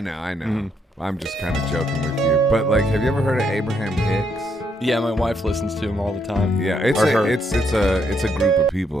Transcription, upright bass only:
1.49 1.70 C#2 medium
2.74 2.95 G#1 medium
3.06 3.66 G#1 medium
3.96 4.17 A1 medium
5.17 5.37 E2 medium
5.46 6.04 E2 medium
6.36 6.55 F#1 medium
7.51 7.71 C#2 medium
7.82 8.41 C#2 medium

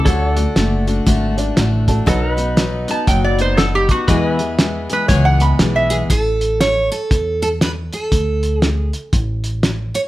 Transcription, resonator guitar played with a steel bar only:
0.00 0.16 A4 loud
2.91 3.07 A5 medium
3.08 3.24 G5 medium
3.24 3.41 D5 medium
3.41 3.58 C5 medium
3.57 3.74 A4 medium
3.75 3.91 G4 medium
3.91 4.18 F#4 loud
4.93 5.08 B4 medium
5.08 5.25 C#5 medium
5.25 5.42 F#5 loud
5.42 5.75 B5 medium
5.76 6.02 E5 medium

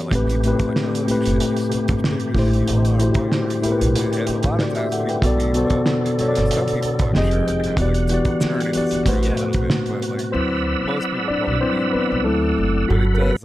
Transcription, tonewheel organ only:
0.11 2.32 C3 medium
0.11 2.32 A3 medium
0.11 5.18 G4 medium
2.34 5.19 D3 medium
2.34 5.19 C4 medium
5.22 7.12 D3 medium
5.22 7.12 B3 medium
5.22 7.12 A4 medium
7.14 7.77 D#3 medium
7.14 7.77 G#3 medium
7.14 7.77 G5 medium
7.76 9.03 D3 medium
7.76 9.03 G3 medium
7.76 9.03 F#5 medium
9.06 10.32 B2 medium
9.06 10.32 C3 medium
9.06 10.32 F#4 medium
10.33 12.86 D5 medium
10.33 12.23 F#5 medium
10.33 12.22 B5 medium
10.33 12.85 E6 medium
12.24 13.37 F#5 medium
12.88 13.37 A4 medium
12.88 13.37 B5 medium

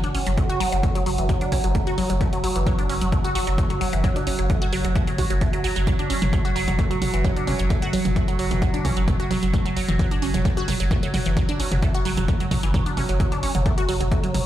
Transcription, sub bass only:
0.04 0.14 F#1 medium
0.26 0.37 F#1 medium
0.49 0.60 F#1 medium
0.72 0.83 F#1 medium
1.06 1.18 F#1 loud
1.18 1.29 F#1 medium
1.41 1.52 F#1 medium
1.64 1.75 F#1 medium
1.87 1.98 F#1 medium
2.10 2.20 F#1 medium
2.33 2.43 F#1 medium
2.55 2.66 F#1 medium
2.89 3.01 F#1 loud
3.01 3.12 F#1 medium
3.24 3.35 F#1 medium
3.47 3.58 F#1 medium
3.70 3.81 F#1 medium
3.93 4.04 F#1 medium
4.16 4.27 F#1 medium
4.39 4.49 F#1 medium
4.73 4.84 F#1 loud
4.85 4.95 F#1 medium
5.08 5.18 F#1 medium
5.30 5.41 F#1 medium
5.53 5.64 F#1 medium
5.76 5.87 F#1 medium
5.99 6.10 F#1 medium
6.22 6.33 F#1 medium
6.56 6.67 F#1 loud
6.68 6.78 F#1 medium
6.91 7.01 F#1 medium
7.13 7.24 F#1 medium
7.36 7.47 F#1 medium
7.59 7.70 F#1 medium
7.82 7.93 F#1 medium
8.05 8.16 F#1 medium
8.39 8.50 F#1 loud
8.51 8.62 F#1 medium
8.74 8.85 F#1 medium
8.97 9.07 F#1 medium
9.20 9.30 F#1 medium
9.43 9.53 F#1 medium
9.65 9.76 F#1 medium
9.88 9.99 F#1 medium
10.22 10.33 F#1 loud
10.34 10.45 F#1 medium
10.57 10.68 F#1 medium
10.80 10.91 F#1 medium
11.03 11.14 F#1 medium
11.26 11.36 F#1 medium
11.49 11.59 F#1 medium
11.72 11.82 F#1 medium
12.05 12.17 F#1 loud
12.17 12.28 F#1 medium
12.40 12.51 F#1 medium
12.63 12.74 F#1 medium
12.86 12.97 F#1 medium
13.09 13.20 F#1 medium
13.32 13.43 F#1 medium
13.55 13.65 F#1 medium
13.89 14.00 F#1 loud
14.01 14.11 F#1 medium
14.23 14.34 F#1 medium

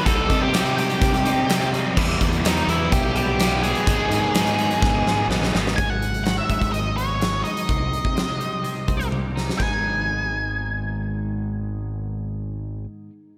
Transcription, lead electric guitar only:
0.06 0.39 A4 medium
0.06 0.43 A5 loud
0.42 0.75 G4 medium
0.42 0.78 G5 loud
0.78 1.69 G4 medium
0.78 1.69 G5 loud
2.46 2.67 D#4 medium
2.46 2.68 D#5 medium
2.70 2.91 E4 medium
2.70 2.93 E5 loud
2.92 3.14 G4 medium
2.92 3.14 G5 loud
3.16 3.60 G4 medium
3.16 3.60 G5 loud
3.63 5.26 G#4 medium
3.63 5.26 G#5 medium
5.76 5.90 G#5 loud
5.90 6.23 F#5 loud
6.24 6.36 F#5 medium
6.38 6.72 E5 medium
6.72 6.96 D#5 medium
6.97 7.43 C#5 medium
7.44 9.07 D#5 medium
9.58 12.84 G#5 medium

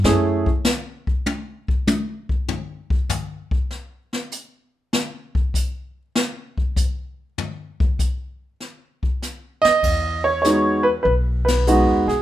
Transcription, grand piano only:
0.05 0.47 A3 medium
0.05 0.47 C#4 medium
0.05 0.47 E4 medium
0.05 0.47 G#4 medium
9.62 10.20 D#5 loud
10.24 10.40 C#5 medium
10.42 10.82 G#3 medium
10.42 10.83 B3 medium
10.42 10.83 D#4 medium
10.42 10.82 C#5 medium
10.46 10.83 F#4 medium
10.83 10.88 B4 medium
11.03 11.13 B4 medium
11.45 12.04 B4 medium
11.67 12.05 G#3 medium
11.67 12.05 B3 medium
11.67 12.06 D#4 medium
11.67 12.06 F#4 medium
12.08 12.21 G#4 medium

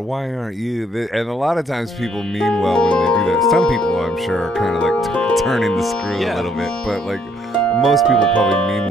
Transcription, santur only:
2.40 4.55 G#4 medium
2.75 3.06 A#4 medium
2.91 5.14 C5 medium
3.06 3.15 A#4 medium
3.15 3.25 A#4 soft
3.26 3.33 A#4 medium
3.34 3.43 A#4 soft
3.43 3.52 A#4 soft
3.53 3.62 A#4 soft
3.63 3.72 A#4 soft
3.72 3.82 A#4 soft
3.82 4.80 A#4 soft
4.55 7.59 G#4 medium
4.81 5.29 A#4 medium
5.14 7.78 C5 medium
5.29 8.12 A#4 medium
7.54 8.89 F5 medium
7.85 8.11 D5 medium
8.05 8.28 D#5 medium
8.22 8.51 D5 medium
8.35 8.89 C5 medium
8.51 8.89 D5 medium

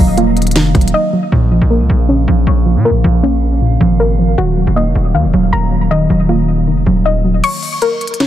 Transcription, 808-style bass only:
0.00 0.57 D#1 loud
0.56 0.74 F1 loud
0.75 0.93 D#1 loud
1.32 1.60 A#1 loud
1.61 1.82 A#1 loud
1.81 1.89 C#2 loud
1.90 2.26 A#1 loud
2.28 2.46 A#1 loud
2.47 2.78 A#1 loud
2.76 2.92 A#2 loud
2.90 3.03 A#1 loud
3.04 3.78 A#1 loud
3.81 4.36 G#1 loud
4.38 4.66 D#1 loud
4.67 4.88 D#1 loud
4.86 4.95 F1 loud
4.95 5.16 D#1 loud
5.14 5.26 D#2 medium
5.25 5.33 D#1 medium
5.33 5.52 D#1 loud
5.53 6.08 D#1 loud
6.10 6.69 D#1 loud
6.67 6.85 F1 medium
6.86 7.41 D#1 loud

